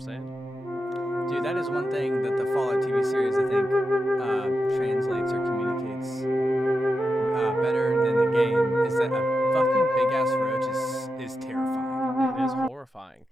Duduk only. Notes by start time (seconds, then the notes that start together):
0.60 F4
1.83 G4
4.40 G4
5.12 F4
6.18 G4
6.98 A4
7.54 A#4
9.10 C5
11.53 C4